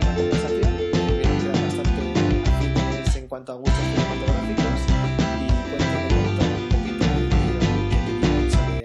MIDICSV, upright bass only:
0, 0, Header, 1, 3, 480
1, 0, Start_track
1, 0, Key_signature, 0, "major"
1, 0, Tempo, 303951
1, 24, Time_signature, 4, 2, 24, 8
1, 13900, End_track
2, 0, Start_track
2, 0, Title_t, "Upright bass"
2, 0, Program_c, 0, 32
2, 27, Note_on_c, 0, 41, 99
2, 362, Note_off_c, 0, 41, 0
2, 507, Note_on_c, 0, 38, 78
2, 915, Note_off_c, 0, 38, 0
2, 992, Note_on_c, 0, 40, 86
2, 1398, Note_off_c, 0, 40, 0
2, 1463, Note_on_c, 0, 41, 80
2, 1873, Note_off_c, 0, 41, 0
2, 1951, Note_on_c, 0, 43, 94
2, 2623, Note_off_c, 0, 43, 0
2, 2924, Note_on_c, 0, 38, 86
2, 3591, Note_off_c, 0, 38, 0
2, 3880, Note_on_c, 0, 36, 94
2, 4550, Note_off_c, 0, 36, 0
2, 5798, Note_on_c, 0, 36, 87
2, 6251, Note_off_c, 0, 36, 0
2, 6260, Note_on_c, 0, 34, 95
2, 6732, Note_off_c, 0, 34, 0
2, 6759, Note_on_c, 0, 33, 81
2, 7212, Note_off_c, 0, 33, 0
2, 7222, Note_on_c, 0, 35, 97
2, 7692, Note_off_c, 0, 35, 0
2, 7708, Note_on_c, 0, 36, 95
2, 8165, Note_off_c, 0, 36, 0
2, 8174, Note_on_c, 0, 38, 94
2, 8648, Note_off_c, 0, 38, 0
2, 8671, Note_on_c, 0, 40, 91
2, 9127, Note_off_c, 0, 40, 0
2, 9136, Note_on_c, 0, 41, 97
2, 9608, Note_off_c, 0, 41, 0
2, 9636, Note_on_c, 0, 43, 89
2, 10091, Note_off_c, 0, 43, 0
2, 10100, Note_on_c, 0, 40, 91
2, 10328, Note_off_c, 0, 40, 0
2, 10593, Note_on_c, 0, 38, 89
2, 11056, Note_off_c, 0, 38, 0
2, 11068, Note_on_c, 0, 36, 89
2, 11533, Note_off_c, 0, 36, 0
2, 11555, Note_on_c, 0, 35, 96
2, 12008, Note_off_c, 0, 35, 0
2, 12017, Note_on_c, 0, 31, 93
2, 12487, Note_off_c, 0, 31, 0
2, 12515, Note_on_c, 0, 33, 88
2, 12964, Note_off_c, 0, 33, 0
2, 12974, Note_on_c, 0, 35, 85
2, 13445, Note_off_c, 0, 35, 0
2, 13476, Note_on_c, 0, 36, 89
2, 13900, Note_off_c, 0, 36, 0
2, 13900, End_track
3, 0, Start_track
3, 0, Title_t, "Muted upright bass strokes"
3, 10343, Note_on_c, 9, 29, 44
3, 10501, Note_off_c, 9, 29, 0
3, 13900, End_track
0, 0, End_of_file